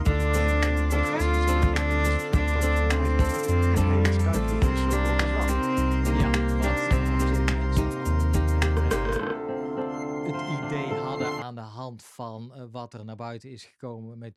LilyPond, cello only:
\new Staff \with { instrumentName = "Cello" } { \time 4/4 \key d \phrygian \tempo 4 = 105 d'4. d'8 f'4 d'4 | d'4 c'4 c'8 g4 a8 | c'8 d'4 c'4 bes4 d'8 | c'4 r2. |
r1 | }